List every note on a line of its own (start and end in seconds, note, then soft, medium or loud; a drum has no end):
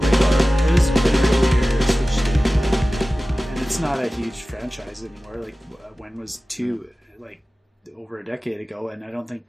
0.00 0.60 G#1 medium
0.00 0.74 C#4 loud
0.00 0.74 G#4 medium
0.00 0.74 A#4 medium
0.00 0.75 C5 loud
0.00 snare soft
0.00 ride medium
0.12 snare medium
0.12 ride medium
0.20 snare loud
0.20 ride medium
0.31 snare soft
0.31 ride medium
0.39 snare loud
0.39 ride medium
0.58 0.77 A#1 loud
0.58 ride medium
0.68 ride soft
0.77 0.94 F1 medium
0.77 0.94 C#4 medium
0.77 0.93 G#4 medium
0.77 0.93 A#4 medium
0.77 0.93 C5 medium
0.77 kick medium
0.77 ride medium
0.96 1.16 F1 medium
0.96 1.49 C#4 loud
0.96 1.49 G#4 medium
0.96 1.49 A#4 medium
0.96 1.49 C5 loud
0.96 snare loud
0.96 ride medium
1.05 snare loud
1.05 ride medium
1.14 1.50 A#1 medium
1.14 snare loud
1.14 ride medium
1.23 snare loud
1.23 ride medium
1.32 snare loud
1.32 ride medium
1.42 snare medium
1.42 ride medium
1.51 2.06 F1 loud
1.51 2.24 G#3 medium
1.51 2.24 D#4 medium
1.51 2.24 F4 medium
1.51 2.24 G4 loud
1.51 kick loud
1.51 ride medium
1.61 snare soft
1.70 ride medium
1.80 snare soft
1.89 snare loud
1.89 ride medium
1.99 ride soft
2.07 2.46 F1 loud
2.07 ride medium
2.17 snare soft
2.25 2.42 G#3 medium
2.25 2.42 D#4 medium
2.25 2.42 F4 medium
2.25 2.43 G4 medium
2.25 ride medium
2.35 kick medium
2.44 2.74 G#1 loud
2.44 2.98 G#3 loud
2.44 2.98 D#4 medium
2.44 2.98 F4 medium
2.44 2.98 G4 loud
2.44 snare medium
2.44 ride medium
2.55 kick medium
2.63 snare soft
2.63 ride medium
2.73 3.58 D#1 medium
2.73 snare loud
2.73 ride medium
2.82 kick medium
2.92 snare soft
2.92 ride medium
3.00 3.73 G#3 medium
3.00 3.73 D#4 medium
3.00 3.73 F4 medium
3.00 3.73 G4 loud
3.00 snare loud
3.00 ride medium
3.10 kick medium
3.19 snare soft
3.19 ride medium
3.29 kick medium
3.38 snare loud
3.38 ride medium
3.56 3.92 F1 loud
3.56 snare medium
3.56 ride medium
3.61 snare medium
3.61 ride medium
3.66 snare medium
3.66 ride medium
3.70 snare medium
3.70 ride medium
3.75 3.91 G#3 medium
3.75 3.92 D#4 medium
3.75 3.92 F4 medium
3.75 3.92 G4 medium
3.75 snare medium
3.75 ride medium
3.84 snare loud
3.84 ride medium
3.93 4.47 G#3 loud
3.93 4.47 D#4 medium
3.93 4.47 F4 medium
3.93 4.47 G4 loud
3.93 snare medium
3.93 ride medium
4.03 snare loud
4.03 ride medium
4.12 4.21 C2 medium
4.12 snare loud
4.12 ride medium
4.22 snare loud
4.22 ride medium
4.30 4.40 D#1 medium
4.30 snare soft
4.30 ride medium
4.49 5.04 F1 loud
4.49 5.22 G#3 medium
4.49 5.22 D#4 medium
4.49 5.22 F4 medium
4.49 5.22 G4 loud
4.49 kick loud
4.49 ride medium
4.59 snare medium
4.68 ride medium
4.78 snare soft
4.87 snare loud
4.87 ride medium
4.96 ride soft
5.05 5.44 F1 loud
5.05 ride medium
5.15 snare soft
5.23 5.40 G#3 medium
5.23 5.40 D#4 medium
5.23 5.40 F4 medium
5.23 5.40 G4 medium
5.23 ride medium
5.34 kick medium
5.42 5.73 G#1 loud
5.42 5.96 G#3 loud
5.42 5.96 D#4 medium
5.42 5.96 F4 medium
5.42 5.96 G4 loud
5.42 snare medium
5.42 ride medium
5.52 snare medium
5.52 ride medium
5.60 snare loud
5.60 ride medium
5.70 6.56 D#1 medium
5.70 snare medium
5.70 ride medium
5.80 snare soft
5.80 ride medium
5.98 6.71 G#3 medium
5.98 6.71 D#4 medium
5.98 6.71 F4 medium
5.98 6.71 G4 loud
5.98 kick loud
5.98 ride medium
6.16 ride medium
6.27 kick medium
6.35 snare loud
6.35 ride medium
6.54 6.90 F1 medium
6.54 ride medium
6.63 ride soft
6.73 6.89 G#3 medium
6.73 6.89 D#4 medium
6.73 6.89 F4 medium
6.73 6.89 G4 medium
6.73 snare loud
6.73 ride medium
6.82 kick medium
6.91 7.46 F1 medium
6.91 7.27 G#3 medium
6.91 7.27 D#4 medium
6.91 7.27 F4 medium
6.91 7.27 G4 medium
6.91 snare soft
6.91 ride medium
7.01 snare loud
7.01 ride medium
7.10 kick medium
7.20 snare soft
7.20 ride medium
7.28 7.45 G#3 medium
7.28 7.45 D#4 medium
7.28 7.45 F4 medium
7.28 7.45 G4 medium
7.28 snare medium
7.28 ride medium
7.38 kick medium